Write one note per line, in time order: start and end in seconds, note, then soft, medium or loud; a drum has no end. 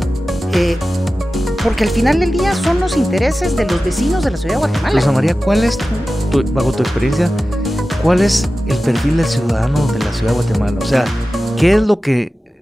0.00 0.15 B1 loud
0.00 3.93 F#3 medium
0.00 0.76 G#3 medium
0.00 3.93 C#4 medium
0.00 0.76 C#4 medium
0.00 0.76 F#4 medium
0.00 3.93 G#4 medium
0.00 8.14 A#4 medium
0.00 0.76 A#4 loud
0.00 kick loud
0.00 closed hi-hat medium
0.00 shaker medium
0.15 shaker medium
0.28 0.38 F#1 loud
0.28 0.37 C#5 medium
0.28 open hi-hat medium
0.28 shaker medium
0.42 0.71 F#2 medium
0.42 shaker medium
0.55 kick loud
0.55 snare medium
0.55 clap loud
0.55 closed hi-hat medium
0.55 shaker medium
0.68 shaker medium
0.81 1.21 F#2 loud
0.81 0.90 C#5 medium
0.81 open hi-hat medium
0.81 shaker soft
0.94 shaker medium
1.07 kick loud
1.07 closed hi-hat medium
1.07 shaker medium
1.20 1.30 C#5 medium
1.20 shaker medium
1.33 1.53 F#1 loud
1.33 1.89 G#3 medium
1.33 1.89 C#4 medium
1.33 1.89 F#4 medium
1.33 1.89 A#4 medium
1.33 open hi-hat medium
1.33 shaker medium
1.47 1.56 A#4 medium
1.47 shaker medium
1.60 1.80 F#1 loud
1.60 kick loud
1.60 snare loud
1.60 clap loud
1.60 closed hi-hat medium
1.60 shaker medium
1.73 shaker medium
1.86 2.26 F#1 loud
1.86 1.95 A#4 medium
1.86 open hi-hat medium
1.86 shaker medium
1.99 shaker medium
2.12 2.86 G#3 medium
2.12 2.86 C#4 medium
2.12 2.86 F#4 medium
2.12 2.87 G#4 loud
2.12 kick loud
2.12 closed hi-hat medium
2.12 shaker medium
2.26 shaker soft
2.39 2.49 F#1 loud
2.39 2.48 C#5 medium
2.39 open hi-hat medium
2.39 shaker medium
2.52 2.82 F#2 medium
2.52 clap medium
2.52 shaker medium
2.65 kick loud
2.65 snare loud
2.65 clap loud
2.65 closed hi-hat medium
2.65 shaker medium
2.78 shaker soft
2.91 3.31 F#2 medium
2.91 3.01 C#5 medium
2.91 open hi-hat medium
2.91 shaker medium
3.04 shaker medium
3.18 kick loud
3.18 closed hi-hat medium
3.18 shaker medium
3.31 3.40 C#5 medium
3.31 shaker medium
3.44 3.64 F#1 loud
3.44 3.95 G#3 medium
3.44 3.97 C#4 medium
3.44 3.97 F#4 medium
3.44 3.96 A#4 medium
3.44 open hi-hat medium
3.44 shaker medium
3.57 3.67 D#5 medium
3.57 shaker medium
3.70 3.90 F#1 loud
3.70 4.08 C#5 medium
3.70 kick loud
3.70 snare loud
3.70 clap loud
3.70 closed hi-hat medium
3.70 shaker medium
3.83 shaker medium
3.97 4.36 G#1 loud
3.97 11.86 G#3 medium
3.97 4.81 G#3 medium
3.97 8.14 B3 medium
3.97 4.81 B3 medium
3.97 8.14 D#4 medium
3.97 4.81 D#4 medium
3.97 4.81 A#4 medium
3.97 open hi-hat medium
3.97 shaker medium
4.10 shaker medium
4.23 kick loud
4.23 closed hi-hat medium
4.23 shaker medium
4.36 shaker medium
4.49 4.59 G#1 loud
4.49 4.58 C#5 medium
4.49 open hi-hat medium
4.49 shaker medium
4.62 4.92 G#2 medium
4.62 shaker medium
4.76 kick loud
4.76 snare medium
4.76 clap loud
4.76 closed hi-hat medium
4.76 shaker medium
4.89 shaker medium
5.02 5.42 G#2 medium
5.02 5.11 C#5 medium
5.02 open hi-hat medium
5.02 shaker soft
5.15 shaker medium
5.28 kick loud
5.28 closed hi-hat medium
5.28 shaker medium
5.41 5.51 C#5 medium
5.41 shaker medium
5.55 5.75 G#1 loud
5.55 6.10 G#3 medium
5.55 6.10 B3 medium
5.55 6.10 D#4 medium
5.55 6.10 C#5 medium
5.55 open hi-hat medium
5.55 shaker medium
5.68 5.77 B4 medium
5.68 shaker medium
5.81 6.01 G#1 loud
5.81 kick loud
5.81 snare loud
5.81 clap loud
5.81 closed hi-hat medium
5.81 shaker medium
5.94 shaker medium
6.07 6.47 G#1 loud
6.07 6.16 B4 medium
6.07 open hi-hat medium
6.07 shaker medium
6.20 shaker medium
6.33 7.07 G#3 medium
6.33 7.07 B3 medium
6.33 7.07 D#4 medium
6.33 7.08 A#4 loud
6.33 kick loud
6.33 closed hi-hat medium
6.33 shaker medium
6.47 shaker medium
6.60 6.70 G#1 loud
6.60 6.69 C#5 medium
6.60 open hi-hat medium
6.60 shaker medium
6.73 7.03 G#2 medium
6.73 shaker medium
6.86 kick loud
6.86 snare medium
6.86 clap loud
6.86 closed hi-hat medium
6.86 shaker medium
7.00 shaker soft
7.12 7.52 G#2 loud
7.12 7.22 C#5 medium
7.12 open hi-hat medium
7.12 shaker medium
7.26 shaker medium
7.39 kick loud
7.39 closed hi-hat medium
7.39 shaker medium
7.52 7.61 C#5 medium
7.52 shaker medium
7.65 7.85 G#1 loud
7.65 8.16 G#3 medium
7.65 8.18 B3 medium
7.65 8.18 D#4 medium
7.65 8.17 A#4 medium
7.65 open hi-hat medium
7.65 shaker medium
7.78 7.87 B4 medium
7.78 shaker medium
7.91 8.11 G#1 loud
7.91 8.29 D#5 medium
7.91 kick loud
7.91 snare medium
7.91 clap loud
7.91 closed hi-hat medium
7.91 shaker medium
8.05 shaker medium
8.17 8.58 A#1 loud
8.17 9.02 G#3 medium
8.17 11.86 A#3 medium
8.17 9.02 C#4 medium
8.17 11.86 C#4 medium
8.17 9.02 F4 medium
8.17 9.02 A#4 medium
8.17 open hi-hat medium
8.17 shaker medium
8.31 shaker medium
8.44 kick loud
8.44 closed hi-hat medium
8.44 shaker medium
8.57 shaker medium
8.70 8.80 A#1 loud
8.70 8.80 C#5 medium
8.70 open hi-hat medium
8.70 shaker medium
8.84 9.13 A#2 medium
8.84 shaker medium
8.97 kick loud
8.97 snare loud
8.97 clap loud
8.97 closed hi-hat medium
8.97 shaker medium
9.10 shaker medium
9.23 9.63 A#2 loud
9.23 9.32 C#5 medium
9.23 open hi-hat medium
9.23 shaker medium
9.36 shaker medium
9.49 kick loud
9.49 closed hi-hat medium
9.49 shaker medium
9.62 9.72 C#5 medium
9.62 shaker medium
9.75 9.95 A#1 loud
9.75 10.31 G#3 medium
9.75 10.31 C#4 medium
9.75 10.31 F4 medium
9.75 10.31 A#4 medium
9.75 open hi-hat medium
9.75 shaker medium
9.89 9.98 A#4 medium
9.89 shaker medium
10.02 10.22 A#1 loud
10.02 kick loud
10.02 snare loud
10.02 clap loud
10.02 closed hi-hat medium
10.02 shaker medium
10.15 shaker medium
10.28 10.68 A#1 loud
10.28 10.37 A#4 medium
10.28 open hi-hat medium
10.28 shaker medium
10.42 shaker medium
10.54 11.28 G#3 medium
10.54 11.28 C#4 medium
10.54 11.28 F4 medium
10.54 11.29 A#4 loud
10.54 kick loud
10.54 closed hi-hat medium
10.54 shaker medium
10.68 shaker medium
10.81 10.91 A#1 loud
10.81 10.90 C#5 medium
10.81 open hi-hat medium
10.81 shaker medium
10.94 11.24 A#2 medium
10.94 clap medium
10.94 shaker medium
11.07 kick loud
11.07 snare medium
11.07 clap loud
11.07 closed hi-hat medium
11.07 shaker medium
11.21 shaker medium
11.33 11.73 A#2 loud
11.33 11.43 C#5 medium
11.33 open hi-hat medium
11.33 shaker soft
11.47 shaker medium
11.60 kick loud
11.60 closed hi-hat medium
11.60 shaker medium
11.73 11.82 C#5 medium
11.73 shaker medium